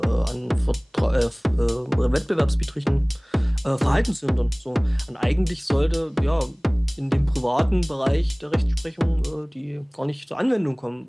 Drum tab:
HH |-o-o-o-o|-o-o-o-o|-o-o-o-o|-o-o-o-o|
BD |o-o-o-o-|o-o-o-o-|o-o-o-o-|o-o-o-o-|

HH |-o-o-o-o|
BD |o-o-o-o-|